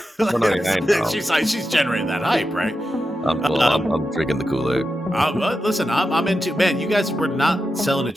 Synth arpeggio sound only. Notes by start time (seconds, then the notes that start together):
0.21 A3
0.52 B3
0.82 C#4
1.12 E4
1.43 A3
1.73 B3
2.03 C#4
2.34 E4
2.64 A3
2.94 B3
3.25 C#4
3.55 E4
3.85 A3
4.16 B3
4.46 C#4
4.76 E4
5.06 F#3
5.37 G#3
5.67 A3
5.98 C#4
6.28 F#3
6.58 G#3
6.88 A3
7.18 C#4
7.49 F#3
7.79 G#3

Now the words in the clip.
Well, no, I know. she's like she's generating that hype, right? Um, well, Um, I'm, I'm drinking the Kool Aid. Uh, listen, I'm I'm into man. You guys were not selling it